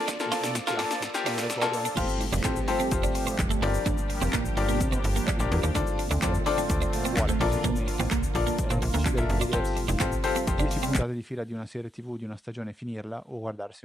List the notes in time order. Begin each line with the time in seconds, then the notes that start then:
Already playing: F3 A#3 D4 F4 A4 D5
0.08 D4, kick, snare, closed hi-hat, shaker
0.20 A#3 D4 F4 A4, snare, shaker
0.32 F4, snare, open hi-hat, shaker
0.44 muted clean electric guitar stroke, snare, shaker
0.55 muted clean electric guitar stroke, kick, snare, closed hi-hat, shaker
0.67 A#3 D4 F4 A4, snare, shaker
0.79 D4, snare, open hi-hat, shaker
0.91 snare, shaker
1.02 kick, snare, closed hi-hat, shaker
1.14 A#3 D4 F4 G4, snare, shaker
1.26 D4, snare, open hi-hat, shaker
1.38 snare, shaker
1.50 snare, closed hi-hat, shaker
1.61 A#3 C4 D4 F4 A4, snare, shaker
1.73 muted clean electric guitar stroke, open hi-hat, shaker
1.85 D4, shaker
1.97 F1 F3 G3 A3 C4 F4 G4 A4 C5, kick, closed hi-hat, crash, shaker
2.09 shaker
2.21 muted clean electric guitar stroke, open hi-hat, shaker
2.33 F1 D4, shaker
2.44 A1 C4 F4 G4 A4 C5, kick, clap, closed hi-hat, shaker
2.56 shaker
2.68 C4 F4 G4 A4 C5, muted clean electric guitar stroke, open hi-hat, shaker
2.80 C4, shaker
2.91 F1 C4 F4 G4 A4 C5, kick, closed hi-hat, shaker
3.03 D4, shaker
3.15 muted clean electric guitar stroke, open hi-hat, shaker
3.27 C4, shaker
3.39 F1, muted clean electric guitar stroke, kick, clap, closed hi-hat, shaker
3.50 A3, shaker
3.62 G1 A#3 C4 D4 F4 G4 A#4 D5, open hi-hat, shaker
3.74 shaker
3.86 G1 D4, kick, closed hi-hat, shaker
3.98 shaker
4.10 muted clean electric guitar stroke, open hi-hat, shaker
4.22 F1 C4, shaker
4.33 A1 A#3, kick, clap, closed hi-hat, shaker
4.45 shaker
4.57 G1 D4 F4 G4 A#4 D5, muted clean electric guitar stroke, open hi-hat, shaker
4.69 A#3, shaker
4.80 A1, kick, closed hi-hat, shaker
4.92 C4, shaker
5.04 G1, muted clean electric guitar stroke, open hi-hat, shaker
5.16 A#3, shaker
5.28 D4, kick, clap, closed hi-hat, shaker
5.40 A#1 D4 F4 G4 A#4 D5, muted clean electric guitar stroke, shaker
5.52 E2, open hi-hat, shaker
5.63 D#2 D4, shaker
5.75 D2 D3 A3 C4 D4 F4 A4 C5 D5, kick, closed hi-hat, shaker
5.87 shaker
5.99 muted clean electric guitar stroke, open hi-hat, shaker
6.11 D2 D4, shaker
6.22 F2 C4 D4 F4 A4 C5 D5, kick, clap, closed hi-hat, shaker
6.34 shaker
6.46 D4 F4 A4 C5 D5, muted clean electric guitar stroke, open hi-hat, shaker
6.58 C4, shaker
6.70 D2 D4 F4 A4 C5 D5, kick, closed hi-hat, shaker
6.81 D4, shaker
6.93 muted clean electric guitar stroke, open hi-hat, shaker
7.05 C4, shaker
7.17 D2, muted clean electric guitar stroke, kick, clap, closed hi-hat, shaker
7.28 A3, shaker
7.40 A#1 A#3 C4 D4 F4 A4 A#4 D5, open hi-hat, shaker
7.52 shaker
7.64 A#1 A#3, kick, closed hi-hat, shaker
7.76 shaker
7.88 muted clean electric guitar stroke, open hi-hat, shaker
8.00 A1 C4, shaker
8.11 C2 A#3, kick, clap, closed hi-hat, shaker
8.23 shaker
8.35 A#1 D4 F4 A4 A#4 D5, muted clean electric guitar stroke, open hi-hat, shaker
8.47 A#3, shaker
8.58 kick, closed hi-hat, shaker
8.70 A#2 C4, shaker
8.82 A#1, muted clean electric guitar stroke, open hi-hat, shaker
8.94 D2 A#3, shaker
9.06 D4, kick, clap, closed hi-hat, shaker
9.17 A#1 D4 F4 A4 A#4 E5, muted clean electric guitar stroke, shaker
9.30 F#1, open hi-hat, shaker
9.41 D4, shaker
9.53 F1 C3 G3 C4 F4 G4 A4 C5, kick, closed hi-hat, shaker
9.65 shaker
9.77 muted clean electric guitar stroke, open hi-hat, shaker
9.88 F1 D4, shaker
10.00 A1 C4 F4 G4 A4 C5, kick, clap, closed hi-hat, shaker
10.12 shaker
10.24 C4 F4 G4 A4 C5, muted clean electric guitar stroke, open hi-hat, shaker
10.36 C4, shaker
10.47 F1 C4 F4 G4 A4 C5, kick, closed hi-hat, shaker
10.59 D4, shaker
10.71 muted clean electric guitar stroke, open hi-hat, shaker
10.83 C4, shaker
10.95 F1, muted clean electric guitar stroke, kick, clap, closed hi-hat, shaker